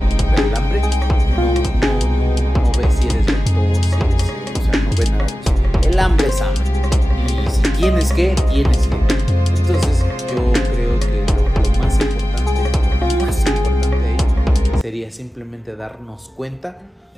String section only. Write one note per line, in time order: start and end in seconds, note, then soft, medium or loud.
0.00 5.42 C3 medium
0.00 5.42 G#3 medium
0.00 5.42 D#4 medium
0.00 2.54 G5 medium
2.55 5.45 G#4 medium
5.46 14.81 C3 medium
5.46 14.81 G#3 medium
5.46 14.81 F4 medium
5.46 8.36 G4 medium
8.38 11.27 C5 medium
11.28 14.18 G5 medium
14.19 14.81 A#4 medium